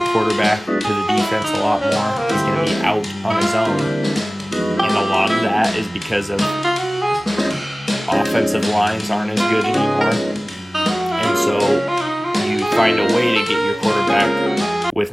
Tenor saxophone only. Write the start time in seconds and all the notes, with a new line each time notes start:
Already playing: F4
0.84 G#4
1.08 F#4
1.21 E4
1.44 D#4
1.59 D4
1.81 C#4
1.96 C4
2.18 A#3
2.32 C4
2.56 E3
3.30 F4
3.82 D4
4.79 G4
5.30 E4
6.42 D#4
6.64 F4
6.78 F#4
7.02 G#4
9.40 F4
9.64 F#4
9.77 G#4
10.01 A#4
10.74 D#4
10.89 F#4
11.12 E4
11.26 F4
11.50 G#3
11.64 C#4
11.88 F4
12.01 D#4
12.25 F4
12.39 F#4
12.62 G#4
12.76 A4
12.99 A#4
13.13 C5
13.36 A4
13.49 A#4
13.73 C#4
13.87 F4
14.10 G#4
14.23 A#4
14.47 F#4
14.61 G#4
14.84 F4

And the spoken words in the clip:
quarterback to the defense a lot more. He's going to be out on his own. And a lot of that is because of offensive lines aren't as good anymore. And so you find a way to get your quarterback with